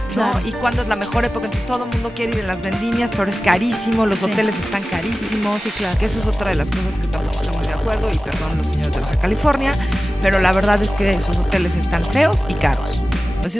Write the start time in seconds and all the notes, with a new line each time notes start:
Already playing: G2 G3 C4 D4 A#4 C5 F5, riser
0.13 closed hi-hat
0.24 G5
0.33 kick, snare, closed hi-hat
0.53 D4 D5
0.63 closed hi-hat
0.73 kick, snare, closed hi-hat
0.93 closed hi-hat
1.03 closed hi-hat, shaker
1.13 A#2 A#3 D4 F4 D5, kick, snare, closed hi-hat
1.23 shaker
1.53 kick, snare, closed hi-hat
1.73 closed hi-hat, shaker
1.85 F5
1.93 kick, snare, closed hi-hat
2.23 closed hi-hat
2.33 kick, snare, closed hi-hat
2.53 closed hi-hat
2.63 closed hi-hat
2.73 A2 A3 F4 F5, kick, snare, closed hi-hat
2.93 snare
3.13 D4 D5, kick, snare, closed hi-hat
3.30 D4, snare, closed hi-hat
3.45 A4
3.53 kick, snare, closed hi-hat
3.73 G4 G5, snare
3.83 closed hi-hat
3.93 kick, snare, closed hi-hat
4.13 snare, closed hi-hat
4.23 closed hi-hat, shaker
4.33 A#2 A#3 F4 A4 A5, kick, snare, closed hi-hat
4.43 snare, shaker
4.53 snare
4.62 A#3, snare
4.73 kick, snare, closed hi-hat
4.83 snare
4.93 snare, closed hi-hat, shaker
5.03 snare
5.13 kick, snare, closed hi-hat, reverse cymbal
5.23 snare
5.33 snare
5.43 snare, closed hi-hat
5.53 snare
5.66 snare
5.80 snare
5.93 G1 G3 D4 D5 G5, kick, closed hi-hat, crash, impact
6.06 G4
6.23 kick
6.33 closed hi-hat
6.53 A#1, open hi-hat
6.73 snare, closed hi-hat
6.93 G1
7.03 closed hi-hat
7.13 G1 G5, closed hi-hat
7.33 open hi-hat
7.43 closed hi-hat, shaker
7.53 closed hi-hat
7.63 shaker
7.93 G1, closed hi-hat
8.13 kick, open hi-hat, shaker
8.33 G1, snare, closed hi-hat
8.53 D2
8.63 closed hi-hat
8.73 closed hi-hat
8.83 shaker
8.93 F1, open hi-hat
9.03 closed hi-hat
9.13 G1, kick, closed hi-hat
9.43 kick
9.53 closed hi-hat
9.73 A#1, open hi-hat
9.93 snare, closed hi-hat
10.13 G1
10.23 closed hi-hat
10.33 G1, closed hi-hat
10.53 open hi-hat
10.63 closed hi-hat, shaker
10.73 closed hi-hat
10.83 shaker
11.13 G1, closed hi-hat
11.33 kick, open hi-hat, shaker
11.53 D2, snare, closed hi-hat
11.83 closed hi-hat
11.93 G1, closed hi-hat
12.03 shaker
12.13 G2, open hi-hat
12.23 closed hi-hat
12.33 G1 F5, kick, closed hi-hat
12.63 kick
12.73 closed hi-hat
12.93 A#1, open hi-hat
13.13 snare, closed hi-hat
13.33 G1